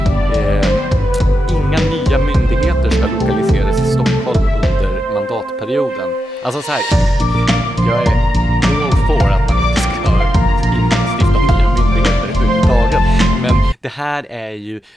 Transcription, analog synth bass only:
\new Staff \with { instrumentName = "Analog synth bass" } { \clef bass \time 4/4 \key bes \lydian \tempo 4 = 105 g,,16 r16 g,,16 g,,16 g,,16 r16 g,,16 r16 g,,16 r16 g,,16 g,,16 g,,16 r16 b,,16 r16 | c,16 r16 c,16 c,16 c,16 r16 c,16 r16 c,16 r16 c,16 c,16 c,16 r16 g,,16 r16 | r1 | bes,,16 r16 bes,,16 bes,,16 bes,,16 r16 bes,,16 r16 bes,,16 r16 bes,,16 bes,,16 bes,,16 r16 a,,16 r16 |
bes,,16 r16 bes,,16 bes,,16 bes,,16 r16 bes,,16 r16 bes,,16 r16 bes,,16 bes,,16 bes,,16 r16 g,,16 r16 | f,,16 r16 f,,16 f,,16 f,,16 r16 f,,16 r16 f,,16 r16 f,,16 f,,16 f,,16 r16 g,,16 r16 | }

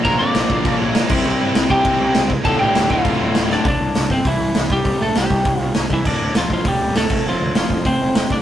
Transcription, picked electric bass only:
\new Staff \with { instrumentName = "Picked electric bass" } { \clef bass \time 4/4 \key c \mixolydian \tempo 4 = 200 bes,,8 f,8 bes,,8 bes,,8 bes,,8 bes,,8 bes,8 c,8 | c,8 g,8 c,8 c,8 c,8 c,8 cis,4 | d,,8 a,,8 d,,8 d,,8 d,,8 d,,8 d,,4 | c,8 c,8 c,8 g,,8 c,8 c,8 c,8 c,8 |
c,8 bes,,8 c,8 c,8 c,8 c,8 c,8 c,8 | d,,8 d,,8 d,,8 a,,8 d,,8 d,,8 d,,8 f,,8 | f,,8 d,8 f,,8 f,,8 f,,8 f,,8 f,,8 f,,8 | }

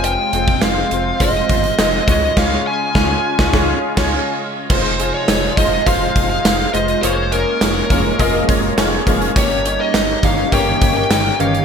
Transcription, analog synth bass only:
\new Staff \with { instrumentName = "Analog synth bass" } { \clef bass \time 4/4 \key f \minor \tempo 4 = 103 f,,8 f,,8 f,,8 f,,8 f,,8 g,,8 f,,8 des,8 | des,8 r8 des,8 r16 des,16 des,8 r16 des,8 r8. | f,,4 f,,8 f,,8 f,,8 f,,8 f,,8 f,,8 | f,,4 f,,8 f,,8 f,,8 f,,8 f,,8 f,,8 |
g,,4 g,,8 g,,8 g,,8 g,,8 g,,8 g,,8 | }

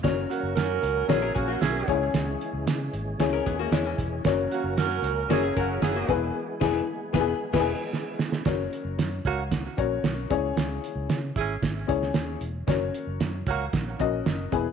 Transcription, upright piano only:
<<
  \new Staff \with { instrumentName = "Upright piano" } { \time 4/4 \key fis \mixolydian \tempo 4 = 114 <cis' fis' ais' cis''>4~ <cis' fis' ais' cis''>16 r8. <cis' fis' ais' cis''>4~ <cis' fis' ais' cis''>16 r16 <cis' e' gis' cis''>8~ | <cis' e' gis' cis''>4 r4 <cis' e' gis' cis''>4~ <cis' e' gis' cis''>16 r8. | <cis' fis' ais' cis''>4~ <cis' fis' ais' cis''>16 r8. <cis' fis' ais' cis''>4~ <cis' fis' ais' cis''>16 r16 <b e' gis' b'>8 | r8 <e b e' gis' b'>8 r8 <b e' gis' b'>8 r16 <b e' gis' b'>8 r4 r16 |
<cis' fis' ais' cis''>4~ <cis' fis' ais' cis''>16 r4 r16 <cis' fis' ais' cis''>4 <cis' e' gis' cis''>8~ | <cis' e' gis' cis''>4 r4. <cis' e' gis' cis''>4 r8 | <cis' fis' ais' cis''>4~ <cis' fis' ais' cis''>16 r4 r16 <cis' fis' ais' dis''>4 <b e' gis' b'>8 | }
  \new Staff \with { instrumentName = "Upright piano" } { \clef bass \time 4/4 \key fis \mixolydian r2. r8 cis8~ | cis4 r2 cis''4 | r2. r8 e8 | r1 |
r2. r8 cis8~ | cis4 r2. | r2. r8 e8 | }
>>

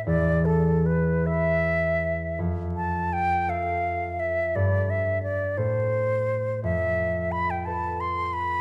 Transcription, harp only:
\new Staff \with { instrumentName = "Harp" } { \time 6/8 \key f \lydian \tempo 4. = 57 <e, b' d'' e''>4. <b' e''>4. | f,4. <a' e''>4. | <g, a' d''>4. <a, a'>4. | f,4. <a' b'>4. | }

